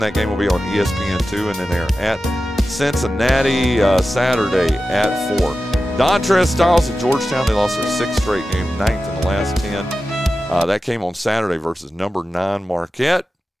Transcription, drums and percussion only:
0.15 closed hi-hat medium
0.15 floor tom medium
0.50 kick medium
0.50 closed hi-hat medium
0.85 closed hi-hat medium
0.85 floor tom medium
1.20 kick loud
1.20 snare medium
1.20 closed hi-hat medium
1.37 closed hi-hat soft
1.54 closed hi-hat medium
1.72 closed hi-hat soft
1.72 floor tom medium
1.89 kick loud
1.89 closed hi-hat medium
2.24 closed hi-hat medium
2.24 floor tom medium
2.58 kick loud
2.58 snare loud
2.58 closed hi-hat medium
2.93 closed hi-hat medium
2.93 floor tom medium
3.28 kick loud
3.28 crash medium
3.64 floor tom medium
3.64 ride soft
3.98 kick loud
3.98 snare loud
3.98 ride medium
4.33 ride medium
4.69 kick loud
4.69 ride medium
5.04 ride medium
5.38 kick loud
5.38 snare loud
5.38 ride medium
5.73 kick loud
5.73 floor tom medium
5.73 ride medium
6.08 ride medium
6.43 floor tom medium
6.43 ride soft
6.77 kick loud
6.77 snare loud
6.77 ride medium
7.12 ride medium
7.47 kick loud
7.47 ride medium
7.83 ride medium
8.17 kick loud
8.17 snare loud
8.17 ride medium
8.52 floor tom medium
8.52 ride medium
8.87 kick loud
8.87 ride medium
9.22 floor tom medium
9.22 ride medium
9.56 kick loud
9.56 snare loud
9.56 ride medium
9.91 ride medium
10.26 kick loud
10.26 ride medium

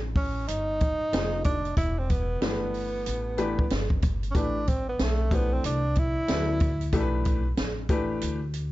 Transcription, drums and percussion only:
0.16 kick loud
0.16 open hi-hat soft
0.48 closed hi-hat medium
0.80 kick medium
0.80 closed hi-hat medium
1.13 snare loud
1.13 closed hi-hat medium
1.44 kick loud
1.44 closed hi-hat medium
1.65 closed hi-hat soft
1.77 kick loud
1.77 closed hi-hat medium
2.10 kick medium
2.10 closed hi-hat medium
2.42 snare medium
2.42 closed hi-hat medium
2.74 open hi-hat soft
3.06 closed hi-hat medium
3.38 closed hi-hat medium
3.59 kick medium
3.70 snare loud
3.70 closed hi-hat medium
3.90 kick medium
4.02 kick loud
4.02 closed hi-hat medium
4.23 closed hi-hat soft
4.35 kick loud
4.35 closed hi-hat medium
4.67 kick medium
4.67 closed hi-hat medium
4.99 snare loud
4.99 closed hi-hat medium
5.31 kick medium
5.31 closed hi-hat medium
5.64 closed hi-hat loud
5.95 kick medium
5.95 closed hi-hat medium
6.28 snare loud
6.28 closed hi-hat medium
6.60 kick loud
6.60 closed hi-hat medium
6.81 closed hi-hat soft
6.92 kick loud
6.92 closed hi-hat medium
7.25 kick medium
7.25 closed hi-hat medium
7.57 snare loud
7.57 closed hi-hat medium
7.89 kick loud
7.89 closed hi-hat medium
8.21 closed hi-hat medium
8.54 closed hi-hat medium

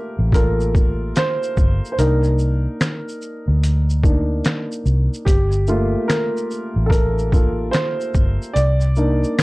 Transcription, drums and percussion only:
0.32 kick medium
0.32 closed hi-hat medium
0.32 shaker medium
0.60 shaker soft
0.75 kick loud
0.75 shaker soft
1.16 finger snap medium
1.16 snare loud
1.16 closed hi-hat medium
1.16 shaker medium
1.43 shaker soft
1.57 kick medium
1.57 shaker soft
1.85 shaker soft
1.99 closed hi-hat medium
1.99 shaker medium
2.23 shaker soft
2.39 shaker soft
2.81 finger snap medium
2.81 snare loud
2.81 closed hi-hat medium
2.81 shaker medium
3.09 shaker soft
3.22 shaker soft
3.64 closed hi-hat medium
3.64 shaker medium
3.90 shaker soft
4.04 kick medium
4.04 shaker soft
4.45 finger snap medium
4.45 snare loud
4.45 closed hi-hat medium
4.45 shaker medium
4.72 shaker soft
4.86 shaker soft
5.14 shaker soft
5.27 kick loud
5.27 closed hi-hat medium
5.27 shaker medium
5.52 shaker soft
5.67 shaker medium
6.10 finger snap medium
6.10 snare loud
6.10 closed hi-hat medium
6.10 shaker medium
6.37 shaker soft
6.51 shaker soft
6.90 kick medium
6.90 closed hi-hat medium
6.90 shaker medium
7.18 shaker soft
7.32 kick medium
7.32 shaker soft
7.73 finger snap medium
7.73 snare loud
7.73 closed hi-hat medium
7.73 shaker medium
8.00 shaker soft
8.14 kick medium
8.14 shaker soft
8.42 shaker soft
8.56 closed hi-hat medium
8.56 shaker medium
8.80 shaker soft
8.96 shaker soft
9.24 shaker soft
9.39 snare loud
9.39 closed hi-hat medium
9.39 shaker medium

